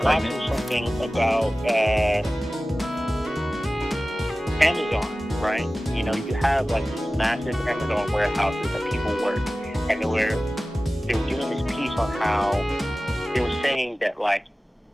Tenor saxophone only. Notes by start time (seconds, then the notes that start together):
Already playing: D#4
2.82 E4
3.26 F#4
3.65 G#4
3.93 A#4
4.29 G4
4.38 G#4
7.53 F#4
8.09 G#4
8.65 A#4
8.82 B4
11.65 D#4
11.71 E4
12.15 F#4
12.54 G#4
12.82 A#4
13.26 G#4